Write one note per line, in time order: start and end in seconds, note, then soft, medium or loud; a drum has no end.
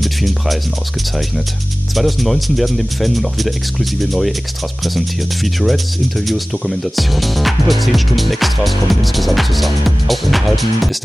0.00 0.96 D2 medium
0.00 shaker medium
0.16 shaker soft
0.27 shaker soft
0.51 shaker medium
0.64 shaker soft
0.75 shaker soft
0.98 2.88 G1 medium
0.98 shaker medium
1.12 shaker soft
1.23 shaker soft
1.47 shaker medium
1.60 shaker soft
1.71 shaker soft
1.95 shaker medium
2.08 shaker soft
2.19 shaker soft
2.43 shaker medium
2.56 shaker soft
2.67 shaker soft
2.90 4.80 C2 medium
2.90 shaker medium
3.04 shaker soft
3.15 shaker soft
3.39 shaker medium
3.52 shaker soft
3.63 shaker soft
3.87 shaker medium
4.00 shaker soft
4.11 shaker soft
4.35 shaker medium
4.48 shaker soft
4.59 shaker soft
4.82 6.50 F2 medium
4.82 shaker medium
4.96 shaker soft
5.07 shaker soft
5.20 shaker soft
5.31 shaker medium
5.44 shaker soft
5.55 shaker soft
5.68 shaker soft
5.79 shaker medium
5.92 shaker soft
6.03 shaker soft
6.16 shaker soft
6.27 shaker medium
6.40 shaker soft
6.98 7.19 D2 loud
6.98 kick loud
6.98 closed hi-hat medium
6.98 crash loud
6.98 shaker soft
7.12 closed hi-hat medium
7.12 shaker soft
7.22 7.34 A1 medium
7.22 open hi-hat loud
7.22 shaker medium
7.36 7.44 D2 medium
7.36 shaker soft
7.46 kick loud
7.46 clap loud
7.46 closed hi-hat medium
7.46 shaker soft
7.60 8.16 A1 medium
7.60 closed hi-hat medium
7.60 shaker soft
7.70 open hi-hat loud
7.70 shaker medium
7.84 shaker soft
7.94 kick loud
7.94 closed hi-hat medium
7.94 shaker soft
8.08 closed hi-hat medium
8.08 shaker soft
8.18 8.29 A1 medium
8.18 open hi-hat loud
8.18 shaker medium
8.32 shaker soft
8.42 kick loud
8.42 clap loud
8.42 closed hi-hat medium
8.42 shaker soft
8.56 closed hi-hat medium
8.56 shaker soft
8.66 8.87 G1 medium
8.66 open hi-hat loud
8.66 shaker medium
8.80 shaker soft
8.90 9.11 G1 loud
8.90 kick loud
8.90 closed hi-hat medium
8.90 shaker soft
9.04 closed hi-hat medium
9.04 shaker soft
9.14 9.26 D1 medium
9.14 open hi-hat loud
9.14 shaker medium
9.28 9.36 G1 medium
9.28 shaker soft
9.38 kick loud
9.38 clap loud
9.38 closed hi-hat medium
9.38 shaker soft
9.52 10.08 D2 medium
9.52 closed hi-hat medium
9.52 shaker soft
9.62 open hi-hat loud
9.62 shaker medium
9.76 shaker soft
9.86 kick loud
9.86 closed hi-hat medium
9.86 shaker soft
10.00 closed hi-hat medium
10.00 shaker soft
10.10 open hi-hat loud
10.10 shaker medium
10.24 10.55 G1 medium
10.24 shaker soft
10.34 kick loud
10.34 clap loud
10.34 closed hi-hat medium
10.34 shaker soft
10.48 closed hi-hat medium
10.48 shaker soft
10.58 open hi-hat loud
10.58 shaker medium
10.72 shaker soft
10.82 10.89 C2 loud
10.82 kick loud
10.82 closed hi-hat medium
10.82 shaker soft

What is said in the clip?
mit vielen Preisen ausgezeichnet. 2019 werden dem Fan nun auch wieder exklusive neue Extras präsentiert. Featurettes, Interviews, Dokumentationen. Über 10 Stunden Extras kommen insgesamt zusammen. Auch enthalten ist